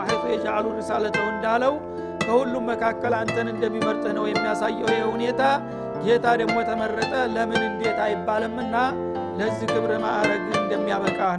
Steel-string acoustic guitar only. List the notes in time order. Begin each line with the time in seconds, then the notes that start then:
0.05 F2 F3 C4 E4 A4
0.37 E4
0.59 C4
0.88 F3
1.13 A4
1.65 F2
1.98 E4
2.21 C4
2.50 F3
2.72 G2
3.03 A2
3.25 A#2
3.57 F4
3.81 D4
4.10 F3
4.34 A4
4.86 C3 G3 A#3 E4 A#4
5.18 E4
5.41 A#3
5.71 G3
5.95 D3
6.25 E3
6.47 F2
6.79 F4
7.01 C4
7.31 F3
7.55 A4
8.07 F2
8.38 F4
8.61 C4
8.90 F3
9.15 G2
9.46 A2
9.69 A#2
10.00 F4
10.23 D4
10.53 F3
10.76 A4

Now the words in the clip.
ሐይቱ የጃአሉ ሪሳለተው እንዳለው ከሁሉም መካከል አንተን እንደሚመርጥህ ነው የሚያሳየው ይህ ሁኔታ ጌታ ደግሞ ተመረጠ። ለምን እንዴት አይባልምና ለዚህ ክብር ማዕረግ እንደሚያበቃህ